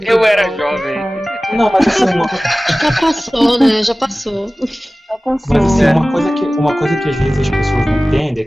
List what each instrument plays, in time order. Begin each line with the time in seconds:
0.09 electric slide guitar A#4
0.59 electric slide guitar C5
0.76 electric slide guitar D5
1.27 electric slide guitar F5
1.43 electric slide guitar G5
2.11 electric slide guitar G5
2.45 electric slide guitar F5
5.50 fingered electric bass G1, electric slide guitar A#3
6.03 electric slide guitar C4
6.19 electric slide guitar D4
6.69 electric slide guitar F4
6.85 electric slide guitar G4
7.20 fingered electric bass G1
7.53 fingered electric bass G1, electric slide guitar G4
7.87 fingered electric bass G1, electric slide guitar D#4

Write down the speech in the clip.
Eu era jovem. Sabe? Não, mas assim, uma... Já passou, né? Já passou. Já passou. Mas assim, uma coisa, que, uma coisa que às vezes as pessoas não entendem é